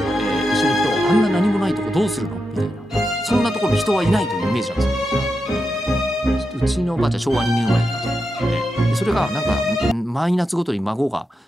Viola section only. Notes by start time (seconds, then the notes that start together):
0.06 C4 D#4
0.88 F4
1.31 D#4
2.16 A#3
2.56 C4 G#4
2.94 C4 G#4
3.32 C4 G#4
3.70 C4 G#4
4.05 C4 G#4
4.42 C4 G#4
4.76 C4 G#4
5.12 C4 G#4
5.48 C4 G#4
5.87 C4 G#4
6.25 C4 G#4
6.62 C4 G#4
6.98 C#4 F4
7.33 C#4 F4
7.68 C#4 F4
8.05 C#4 F4
8.41 C#4 F4
8.77 C#4 F4
9.11 A#3 F4
9.45 A#3 F4
9.82 A#3 F4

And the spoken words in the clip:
えー、一緒に行くとあんな何もないとこどうするの？みたいなそんなところに人はいないというイメージなんですよ。うちのおばあちゃん昭和2年生まれだったんですけど、えー、でそれがなんか毎夏ごとに孫が、